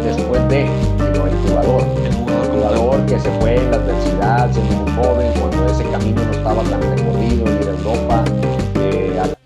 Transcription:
Already playing: D2 D3 D4 D5
0.01 A#3, high conga, maracas
0.17 F#3 C4 F#4 A4, cowbell, high conga, short guiro, claves, maracas
0.34 C2 D#3 D#4 D#5, cowbell, short guiro, maracas
0.50 cowbell, long guiro, maracas
0.66 G3 G4 A#4, high conga, claves, maracas
0.81 G1, cowbell, high conga, short guiro, maracas
0.98 D3 D4 D5, high conga, short guiro, maracas
1.14 cowbell, high conga, long guiro, claves, maracas
1.31 F3 F4 G4, high conga, maracas
1.46 D3 D4 D5, cowbell, high conga, short guiro, maracas
1.62 C2 G3 C4 G4 A#4, cowbell, high conga, short guiro, maracas
1.79 cowbell, high conga, low conga, long guiro, claves, maracas
1.95 G3 G4 A#4, high conga, low conga, maracas
2.11 D2 A#3, cowbell, high conga, short guiro, maracas
2.27 D3 C4 D4 D5, high conga, short guiro, claves, maracas
2.43 D3 D4 D5, cowbell, long guiro, maracas
2.60 high conga, maracas
2.76 F#3 F#4 A4, cowbell, high conga, short guiro, claves, maracas
2.92 C2 D#3 D#4 D#5, cowbell, high conga, short guiro, maracas
3.08 D#4, cowbell, high conga, long guiro, maracas
3.25 A1 G3 D4 G4 A#4, low conga, claves, maracas
3.41 G1, cowbell, low conga, short guiro, maracas
3.56 D3 D4 D5, low conga, short guiro, maracas
3.73 C4, cowbell, high conga, long guiro, claves, maracas
3.89 F3 D4 F4 G4, high conga, maracas
4.06 D3 D4 D5, cowbell, high conga, short guiro, maracas
4.22 C2 G3 G4 A#4, cowbell, high conga, short guiro, maracas
4.38 cowbell, high conga, low conga, long guiro, claves, maracas
4.54 G3 G4 A#4, high conga, maracas
4.70 D2 D#4, cowbell, high conga, short guiro, maracas
4.87 D3 D4 D5, high conga, short guiro, claves, maracas
5.03 D3 D4 D5, cowbell, high conga, long guiro, maracas
5.19 high conga, maracas
5.35 F#3 C4 F#4 A4, cowbell, high conga, short guiro, claves, maracas
5.52 C2 D#3 D#4 D#5, cowbell, high conga, short guiro, maracas
5.68 cowbell, high conga, long guiro, maracas
5.85 A1 G3 G4 A#4, high conga, claves, maracas
6.00 G1, cowbell, high conga, short guiro, maracas
6.16 D3 D4 D5, high conga, short guiro, maracas
6.32 cowbell, high conga, long guiro, claves, maracas
6.49 F3 F4 G4, high conga, maracas
6.65 D3 C4 D4 D5, cowbell, high conga, short guiro, maracas
6.81 C2 G3 G4 A#4, cowbell, high conga, short guiro, maracas
6.97 A#3, cowbell, high conga, low conga, long guiro, claves, maracas
7.14 G3 G4 A#4, high conga, maracas
7.30 D2, cowbell, high conga, short guiro, maracas
7.46 D3 D4 D5, high conga, short guiro, claves, maracas
7.62 D3 D4 D5, cowbell, high conga, long guiro, maracas
7.78 high conga, maracas
7.94 F#3 D4 F#4 A4, cowbell, high conga, short guiro, claves, maracas
8.10 C2 D#3 D#4 D#5, cowbell, high conga, short guiro, maracas
8.26 C4, cowbell, high bongo, high conga, long guiro, maracas
8.43 G3 G4 A#4, high bongo, low conga, claves, maracas
8.59 G1, cowbell, low bongo, short guiro, maracas
8.75 A#2 D3 D4 G4 D5, low bongo, low conga, short guiro, maracas
8.91 D3 F3 F4 G4 A4, high bongo, long guiro, claves, maracas
9.07 D3 D4 A#4 D5, high conga
9.24 high bongo, high conga, short guiro, maracas

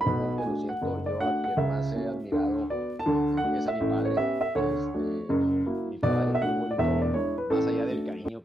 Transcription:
0.01 B5
0.06 B1 B2
0.38 G#5
0.45 A3 D4 F#4
0.69 F#5
0.82 F#1 F#2
1.06 D5
1.20 A3 D4 F#4 F#5
1.44 F#5
1.57 C#2 C#3 E5
1.94 A#3 C#4 F#4
2.32 D2 D3
2.70 B3 F#4 D5
2.99 A5
3.06 D2 D3
3.37 F#5
3.44 A3 D4 F#4
3.68 E5
3.80 A1 A2
4.05 C#5
4.17 B3 C#4 G4 E5
4.41 E5
4.55 D2 D3 C#5
4.94 A3 D4 F#4
5.29 F#1 F#2
5.66 A#3 E4 F#4
6.03 B1 B2 D5
6.35 E5
6.41 A3 D4 F#4 F#5
6.71 D5
6.78 E1 E2 E5
7.02 D5
7.14 G#3 D4 E4 C#5
7.38 B4
7.50 A1 A2 A4
7.90 A3 D4 F#4
8.25 A1 A2

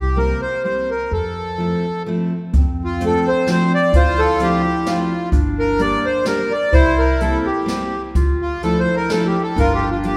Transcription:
Already playing: C2 G4
0.16 G3 A#3 C4 E4 A#4
0.42 C5
0.64 G3 A#3 C4 E4 C5
0.91 A#4
1.11 F2 A4
1.58 F3 A3 C4 E4
2.06 F3 A3 C4 E4
2.53 F2 C4, kick, closed hi-hat
2.85 F4
3.00 F3 A3 C4 D4, closed hi-hat
3.06 A4
3.28 C5
3.47 F3 A3 C4 D4, snare, closed hi-hat
3.51 C5
3.74 D5
3.93 D2 E4 F4 C5, kick, closed hi-hat
4.19 A4
4.39 F3 A3 C4 D4 G4, closed hi-hat
4.86 F3 A3 C4 D4 F4, snare, closed hi-hat
5.32 G1 D4, kick, closed hi-hat
5.59 A#4
5.79 G3 A#3 D4 G4 D5, closed hi-hat
6.05 C5
6.25 G3 A#3 D4 G4 A#4, snare, closed hi-hat
6.51 D5
6.73 C2 E4 C5, kick, closed hi-hat
6.98 A#4
7.20 G3 A#3 C4 E4 A4, closed hi-hat
7.46 G4
7.66 G3 A#3 C4 E4 G4, snare, closed hi-hat
8.15 D2 F4, kick, closed hi-hat
8.42 F4
8.63 F3 A3 D4 E4 A4, closed hi-hat
8.80 C5
8.96 A#4
9.09 F3 A3 D4 E4 A4, snare, closed hi-hat
9.26 G4
9.43 A4
9.56 G1 D4 F4 A#4, kick, closed hi-hat
9.74 G4
9.90 F4
10.03 G3 A#3 D4 F4 G4, closed hi-hat

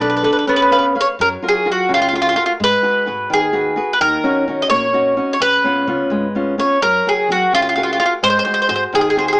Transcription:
Already playing: B1 B3 D4
0.01 A4 B4 D5
0.10 B4
0.17 B4
0.23 A4 B4 D5
0.33 B4
0.39 B4
0.47 C#2 B3 C#4 B4
0.56 B4
0.62 B4
0.71 B4 C#5 F5
0.79 B4
0.95 B4 C#5 F5
1.01 C#5
1.19 F#2 F#3 A#4
1.42 F4 F#4 A#4
1.48 G#4
1.65 F#3 F4 F#4 A#4
1.72 F#4
1.89 C#2 C#3
1.94 F4
2.02 F4
2.09 F4
2.13 F4 F#4 A#4
2.22 F4
2.29 F4
2.35 F4 F#4 A#4
2.46 F4
2.60 G#2 G#3 B4
2.83 F#4 G#4 B4
3.06 G#2 F#4 G#4 B4
3.30 D#2 D#3 G#4
3.53 F#4 G#4 B4
3.76 F#4 G#4 B4
3.93 B4
4.00 D#2 D#3 A#4
4.24 C#4 D#4 F#4
4.48 D#3 C#4 D#4 F#4
4.62 D#5
4.70 A#1 A#3 C#5
4.93 C#4 D#4 F#4
5.17 C#4 D#4 F#4
5.33 C#5
5.40 C#2 C#3 B4
5.64 B3 C#4 F4
5.87 C#3 B3 C#4 F4
6.10 G#1 G#3
6.35 B3 C#4 F4
6.58 B3 C#4 F4 C#5
6.82 F#2 F#3 A#4
7.07 F#4 G#4 A#4
7.29 F#3 F#4 G#4 A#4
7.53 C#2 C#3 F4
7.62 F4
7.69 F4
7.76 F4 F#4 G#4 A#4
7.83 F4
7.93 F4
7.99 F4 F#4 G#4 A#4
8.06 F4
8.23 G#2 G#3 C5
8.30 C5
8.39 C5
8.45 F#4 G#4 C5
8.54 C5
8.62 C5
8.69 G#2 F#4 G#4 C5
8.76 C5
8.93 D#2 D#3 G#4
9.01 G#4
9.10 G#4
9.17 F#4 G#4 C5
9.28 G#4
9.33 G#4

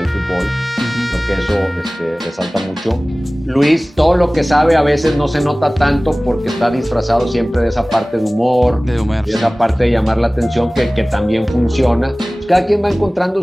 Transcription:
0.05 A#1 A#4, kick, closed hi-hat
0.40 C2, closed hi-hat, shaker
0.76 snare, closed hi-hat
1.12 A#1, shaker
1.48 F2, snare
1.85 snare
2.20 snare
2.41 snare
2.56 snare
2.76 snare
2.90 A#1 D3 G3 C4, kick, closed hi-hat
3.26 shaker
3.61 snare, closed hi-hat
3.83 muted upright bass stroke
3.97 A#1 F4, kick, shaker
4.34 D3 G3 C4 D4, closed hi-hat
4.68 D2 D#4, shaker
5.03 A#1 F4, snare, closed hi-hat
5.40 G#1 G4, shaker
5.76 G1 F3 A3 B3, kick, closed hi-hat
6.11 B4, shaker
6.32 A4
6.47 G4, snare, closed hi-hat
6.68 muted upright bass stroke
6.82 A1 A4, closed hi-hat, shaker
7.18 F3 A3 B3 G4, closed hi-hat
7.53 G1 B4, kick, shaker
7.89 D5, snare, closed hi-hat
8.26 shaker
8.62 C2 D#3 A#3 D4, kick, closed hi-hat
8.98 closed hi-hat, shaker
9.34 snare, closed hi-hat
9.55 muted upright bass stroke
9.69 C2, kick, shaker
10.06 closed hi-hat
10.40 D#2 F5, shaker
10.75 C2 D#5, snare, closed hi-hat
11.11 D2 C5, shaker
11.48 C#2 E3 B3 D#4 A#4, kick, closed hi-hat
11.73 G#4
11.83 kick, shaker
12.19 snare, closed hi-hat
12.40 muted upright bass stroke
12.55 E2, shaker
12.90 F#1 G#3 A#3 E4, closed hi-hat

